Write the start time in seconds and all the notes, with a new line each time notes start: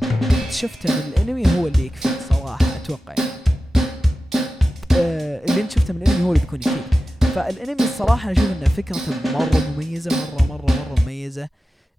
0.02 snare
0.10 floor tom
0.21 snare
0.30 kick, snare, crash, tambourine
0.59 closed hi-hat
0.74 closed hi-hat
0.87 snare, closed hi-hat, tambourine
1.17 kick, closed hi-hat
1.44 kick, snare, closed hi-hat, tambourine
1.74 kick, closed hi-hat
2.02 snare, closed hi-hat, tambourine
2.20 snare
2.31 kick, closed hi-hat
2.47 closed hi-hat
2.60 kick, snare, closed hi-hat, tambourine
2.89 closed hi-hat
3.17 snare, closed hi-hat, tambourine
3.46 kick, closed hi-hat
3.75 kick, snare, closed hi-hat, tambourine
4.04 kick, closed hi-hat
4.32 snare, closed hi-hat, tambourine
4.61 kick, closed hi-hat
4.76 closed hi-hat
4.90 kick, snare, closed hi-hat, tambourine
5.20 closed hi-hat
5.48 snare, closed hi-hat, tambourine
5.77 kick, closed hi-hat
6.06 kick, snare, closed hi-hat, tambourine
6.35 kick, closed hi-hat
6.62 snare, closed hi-hat, tambourine
6.80 snare
6.92 kick, closed hi-hat
7.07 closed hi-hat
7.21 kick, snare, closed hi-hat, tambourine
7.50 closed hi-hat
7.65 closed hi-hat
7.79 snare, closed hi-hat, tambourine
8.08 kick, closed hi-hat
8.36 kick, snare, closed hi-hat, tambourine
8.66 kick, closed hi-hat
8.93 snare, tambourine
9.10 snare
9.24 snare
9.39 snare
9.52 kick, snare, closed hi-hat, tambourine
9.82 closed hi-hat
9.96 closed hi-hat
10.10 snare, closed hi-hat, tambourine
10.38 kick, closed hi-hat
10.68 kick, snare, closed hi-hat, tambourine
10.97 kick, closed hi-hat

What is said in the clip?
انت شفته من الأنمي هو اللي يكفيك صراحة أتوقع يعني. آه اللي أنت شفته من الأنمي هو اللي بيكون يكفيك. فالأنمي الصراحة أنا أشوف إنه فكرته مرة مميزة مرة مرة مرة مميزة.